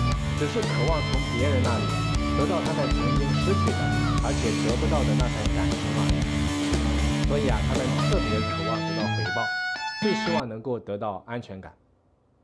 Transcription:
Already playing: distorted electric guitar B2 E3, clean electric guitar E3 G#3 B3 G#4, lead electric guitar D5
0.11 picked electric bass D2, distorted electric guitar D3 A3 D4, clean electric guitar D3, kick, open hi-hat
0.38 clean electric guitar A3, open hi-hat
0.62 clean electric guitar D3, picked electric bass D3, lead electric guitar C6, snare, open hi-hat
0.88 clean electric guitar A3, kick, open hi-hat
1.00 picked electric bass D3
1.13 kick, open hi-hat
1.39 picked electric bass F#2, clean electric guitar D3, open hi-hat
1.64 lead electric guitar E5, snare, open hi-hat
1.77 picked electric bass A1
1.89 clean electric guitar F#4, lead electric guitar E5, open hi-hat
2.14 picked electric bass D2, distorted electric guitar D3 A3 D4, clean electric guitar D3, lead electric guitar D5, kick, open hi-hat
2.40 clean electric guitar A3, open hi-hat
2.65 picked electric bass D3, clean electric guitar D3, lead electric guitar A5, snare, open hi-hat
2.83 lead electric guitar E5
2.91 clean electric guitar A3, kick, open hi-hat
3.00 picked electric bass D3, lead electric guitar D5
3.16 lead electric guitar A5, kick, open hi-hat
3.34 lead electric guitar E5
3.41 picked electric bass F#2, clean electric guitar D3, open hi-hat
3.50 lead electric guitar D5
3.67 lead electric guitar F#5, snare, open hi-hat
3.80 picked electric bass A1
3.92 clean electric guitar F#4, open hi-hat
4.17 picked electric bass D2, distorted electric guitar D3 A3 D4, kick, crash
4.43 distorted electric guitar D3 A3 D4, open hi-hat
4.57 snare
4.68 picked electric bass C#2, distorted electric guitar D3 A3 D4, snare, open hi-hat
4.94 distorted electric guitar D3 A3 D4, open hi-hat
5.06 picked electric bass D3
5.20 distorted electric guitar D3 A3 D4, kick, open hi-hat
5.45 picked electric bass C#2, distorted electric guitar D3 A3 D4, kick, open hi-hat
5.70 distorted electric guitar D3 A3 D4, snare, open hi-hat
5.84 picked electric bass D3
5.97 distorted electric guitar D3 A3 D4, open hi-hat
6.09 kick
6.22 picked electric bass D2, distorted electric guitar D3 A3 D4, kick, open hi-hat
6.47 distorted electric guitar D3 A3 D4, open hi-hat
6.62 snare
6.72 picked electric bass C#2, distorted electric guitar D3 A3 D4, snare, open hi-hat
6.98 distorted electric guitar D3 A3 D4, open hi-hat
7.10 picked electric bass D3
7.24 distorted electric guitar D3 A3 D4, kick
7.48 picked electric bass C#2, distorted electric guitar D3 A3 D4, kick, open hi-hat
7.74 distorted electric guitar D3 A3 D4, snare, open hi-hat
7.86 picked electric bass D3
7.99 distorted electric guitar D3 A3 D4, lead electric guitar E5, open hi-hat
8.13 kick
8.25 distorted electric guitar A2 A3
8.50 distorted electric guitar E3 E4
8.75 lead electric guitar A5
9.00 distorted electric guitar A2, lead electric guitar G#5
9.26 lead electric guitar F#5
9.76 lead electric guitar A5
10.02 distorted electric guitar A3 A4
10.27 distorted electric guitar A2 A3, lead electric guitar A5

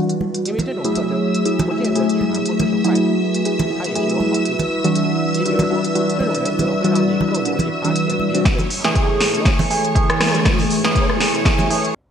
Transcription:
Already playing: analog polysynth E3 G3 D4 F#4, analog synth pad G3 E4 F#4 B4 D5
0.09 closed hi-hat
0.21 high conga
0.34 closed hi-hat
0.45 analog synth pad A3 E4 G#4 C#5, string machine E5 E6, closed hi-hat
0.59 closed hi-hat, low conga
0.84 analog polysynth F#3 A3 E4 G#4, closed hi-hat
0.95 closed hi-hat
1.34 closed hi-hat
1.45 analog polysynth F#3 A3 E4 G#4, closed hi-hat
1.59 closed hi-hat, low conga
1.70 analog polysynth F#3 A3 E4 G#4
1.84 closed hi-hat
1.95 analog polysynth F#3 A3 E4 G#4, closed hi-hat
2.09 closed hi-hat
2.21 high conga
2.34 closed hi-hat
2.46 analog synth pad B4, closed hi-hat
2.60 closed hi-hat, low conga
2.84 analog polysynth F#3 A3 E4 G#4, closed hi-hat
2.95 closed hi-hat
3.34 closed hi-hat
3.45 analog polysynth F#3 A3 E4 G#4, closed hi-hat
3.59 closed hi-hat, low conga
3.70 analog polysynth F#3 A3 E4 G#4
3.84 closed hi-hat
3.95 analog polysynth F#3 A3 E4 G#4, closed hi-hat
4.10 closed hi-hat
4.20 high conga
4.34 closed hi-hat
4.45 analog synth pad G3 D5, closed hi-hat
4.59 closed hi-hat, low conga
4.84 analog polysynth E3 G3 D4 F#4, closed hi-hat
4.95 closed hi-hat
5.34 closed hi-hat
5.45 analog polysynth E3 G3 D4 F#4, closed hi-hat
5.59 closed hi-hat, low conga
5.70 analog polysynth E3 G3 D4 F#4
5.84 closed hi-hat
5.95 analog polysynth E3 G3 D4 F#4, closed hi-hat
6.10 closed hi-hat
6.20 high conga
6.35 closed hi-hat
6.45 closed hi-hat
6.59 closed hi-hat, low conga
6.84 analog polysynth E3 G3 D4 F#4, closed hi-hat
6.95 closed hi-hat
7.21 low conga
7.35 closed hi-hat
7.45 analog polysynth E3 G3 D4 F#4, closed hi-hat
7.59 closed hi-hat, low conga
7.84 analog polysynth E3 G3 D4 F#4, closed hi-hat
7.96 closed hi-hat
8.10 closed hi-hat
8.20 high conga
8.34 analog polysynth E3 G3 D4 F#4, closed hi-hat
8.45 analog synth pad A3 E4 F#4 G#4 C#5, string machine C#5 C#6, kick, snare, closed hi-hat
8.59 closed hi-hat, low conga
8.70 open hi-hat
8.84 analog polysynth E3 A3 G#4, snare, closed hi-hat
8.95 kick, closed hi-hat
9.21 snare, open hi-hat
9.35 closed hi-hat
9.45 analog polysynth E3 A3 G#4, kick, snare, closed hi-hat
9.59 open hi-hat, low conga
9.70 analog polysynth E3 A3 G#4, open hi-hat
9.85 closed hi-hat
9.95 analog polysynth E3 A3 G#4, kick, closed hi-hat
10.10 cross-stick, closed hi-hat
10.20 cross-stick, snare, open hi-hat, high conga
10.35 closed hi-hat
10.45 kick, snare, closed hi-hat
10.59 open hi-hat, low conga
10.70 open hi-hat
10.84 analog polysynth E3 A3 G#4, snare, closed hi-hat
10.95 kick, closed hi-hat
11.10 cross-stick
11.20 snare, open hi-hat
11.35 closed hi-hat
11.45 analog polysynth E3 A3 G#4, kick, snare, closed hi-hat
11.59 closed hi-hat, low conga
11.70 analog polysynth E3 A3 G#4, open hi-hat
11.85 closed hi-hat

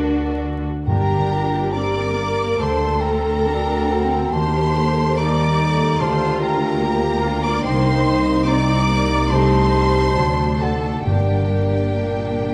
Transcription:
Already playing: double bass section D2, cello section D3, harp D3 A3 D4 F#4, violin section D4 D5, viola section D4 F#4, french horn section A#4, flute A#4
0.28 harp A4
0.58 harp D4
0.86 double bass section G1, timpani G2, cello section G2, harp G2, viola section D4 G4, french horn section G4, violin section A#4 A#5, flute G5
1.17 harp D3
1.32 french horn section F4
1.45 harp A#3
1.72 viola section C4 A#4, harp D4, violin section D5 D6, flute A#5
1.77 french horn section G4
2.04 harp G4
2.17 viola section A#3, french horn section A#4
2.33 harp A#3
2.60 cello section D2, double bass section D2, harp D3, viola section A3 A4, french horn section A4, violin section C5 C6, flute A5
2.89 harp A3
3.00 violin section A#4 A#5, flute G5
3.19 harp C4
3.46 harp D4, viola section D4, french horn section F#4
3.76 harp F#4
3.91 viola section C4, french horn section F#4
4.05 harp C4
4.32 cello section D#2, double bass section D#2, harp D#3, viola section A#3 G4, french horn section G4, violin section C5 C6, flute A5
4.63 harp A#3
4.77 french horn section A4
4.92 harp G4
5.17 viola section G3 D#4, harp A#3, french horn section A#4, violin section D5 D6, flute A#5
5.47 harp A#4
5.61 french horn section A4
5.74 harp A#3
5.99 cello section D2, double bass section D2, timpani D3, harp D3, viola section A3 F4, french horn section G4, violin section C5 C6, flute A5
6.30 harp A#3
6.42 violin section A#4 A#5, flute G5
6.56 harp D4
6.83 viola section A#3 G4, french horn section F4, harp F4
7.12 harp A#4
7.24 french horn section D4, viola section F4
7.39 harp D4
7.44 violin section D5 D6, flute A#5
7.63 cello section C2, harp C3, french horn section D#4, viola section D#4, violin section C5 C6, flute G5
7.67 double bass section C2
7.94 harp G3
8.21 harp A#3
8.47 viola section C4, harp D#4, violin section D5 D6, flute A#5
8.76 harp G4
8.92 viola section A#3
9.04 harp A#3
9.31 harp C3, viola section A3 D#4, french horn section G4, violin section C5 C6, flute A5
9.76 viola section G3
9.88 harp D#4 A4
10.16 cello section D2, double bass section D2, harp D3, viola section F#3 D4, french horn section F#4
10.44 harp A3
10.60 viola section A3, french horn section A4, violin section A4 A5, flute F#5
10.75 harp D#4 F#4
11.06 double bass section G1, harp G2, timpani G2, cello section G2, viola section A#3 D4, violin section G4 G5, french horn section A#4, flute D5
11.38 harp D3
11.70 harp A#3
12.00 cello section A#2, harp D4
12.33 harp G4

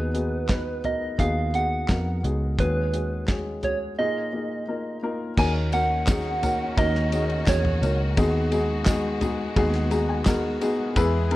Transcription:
Already playing: picked electric bass D#2, upright piano D#3 B3 D#4 F#4 G#4, soft synth lead B4
0.14 upright piano B3 D#4 F#4 G#4, closed hi-hat
0.49 upright piano B3 D#4 F#4 B4, kick, snare, clap, closed hi-hat
0.84 upright piano B3 D#4 F#4 A#4, soft synth lead D#5, closed hi-hat, floor tom
1.18 picked electric bass D#2, upright piano B3 D#4 F#4 G#4, soft synth lead F5, kick, closed hi-hat
1.54 upright piano B3 D#4 F#4 G#4, soft synth lead F#5, closed hi-hat
1.88 picked electric bass F2, upright piano B3 D#4 F#4 A#4, kick, snare, clap, closed hi-hat
2.23 picked electric bass C#2, upright piano B3 D#4 F#4 G#4, closed hi-hat
2.59 picked electric bass D#2, upright piano D#3 G#3 C#4 F#4 G#4, soft synth lead B4, kick, closed hi-hat
2.92 upright piano G#3 C#4 F#4 G#4, closed hi-hat
3.28 upright piano G#3 C#4 F#4 G#4, kick, snare, clap, closed hi-hat
3.63 upright piano G#3 C#4 F#4 G#4, soft synth lead C#5, closed hi-hat, floor tom
3.98 upright piano A#2 A#3 D#4 F4 G#4, soft synth lead D#5
4.33 upright piano A#3 D#4 F4 G#4
4.68 upright piano A#3 D#4 F4 A#4
5.03 upright piano A#3 D#4 F4 A#4
5.38 picked electric bass D#2, string section D#3 C#4 F#4, upright piano D#3 A#3 C#4 D#4 F#4 A#4, soft synth lead G#5, kick, crash, tambourine
5.73 upright piano A#3 C#4 D#4 F#4 A#4, soft synth lead F#5, ride, tambourine
6.07 upright piano A#3 C#4 D#4 F#4 G#4, kick, snare, clap, ride, tambourine
6.42 upright piano A#3 C#4 D#4 F#4 A#4, floor tom, ride, tambourine
6.77 picked electric bass D#2, upright piano A#3 C#4 D#4 F#4 A#4, soft synth lead D#5, kick, ride, tambourine
6.95 snare
7.12 upright piano A#3 C#4 D#4 F#4 G#4, ride, tambourine
7.30 ride
7.46 picked electric bass E2, upright piano A#3 C#4 D#4 F#4 G#4, soft synth lead C#5, kick, snare, clap, ride, tambourine
7.65 floor tom
7.82 picked electric bass C#2, upright piano A#3 C#4 D#4 F#4 A#4, ride, tambourine
8.17 picked electric bass D#2, upright piano D#3 G#3 B3 D#4 F#4 G#4, string section G#3 B3, kick, ride, tambourine
8.51 upright piano G#3 B3 D#4 F#4 G#4, ride, tambourine
8.86 upright piano G#3 B3 D#4 F#4 G#4, kick, snare, clap, ride, tambourine
9.21 upright piano G#3 B3 D#4 F#4 G#4, floor tom, ride, tambourine
9.56 picked electric bass D#2, upright piano G#3 B3 D#4 F#4 G#4, kick, ride
9.74 snare, ride
9.91 upright piano G#3 B3 D#4 F#4 G#4 A#5, ride, tambourine
10.09 upright piano G#5
10.25 upright piano G#3 B3 D#4 F#4 A#4 F#5, kick, snare, clap, ride, tambourine
10.61 upright piano G#3 B3 D#4 F#4 G#4 D#5, ride, tambourine
10.96 picked electric bass E2, string section E3 G#4, upright piano E3 G#3 B3 E4 G#4 B4, kick, ride, tambourine
11.31 upright piano G#3 B3 E4 G#4 A#4, ride

